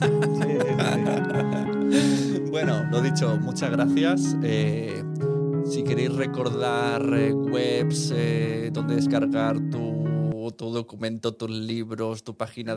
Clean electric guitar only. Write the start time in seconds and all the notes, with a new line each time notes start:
0.04 G#3 G#4
0.55 B3 B4
0.68 G#3 G#4
1.19 F#3 F#4
1.34 G#3 G#4
1.66 G#3 G#4
2.63 F#3 F#4
2.96 F#3 F#4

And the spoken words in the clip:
Sí, sí, sí, sí. bueno, lo dicho, muchas gracias. Eh, si queréis recordar eh, webs, eh, donde descargar tu, tu documento, tus libros, tu página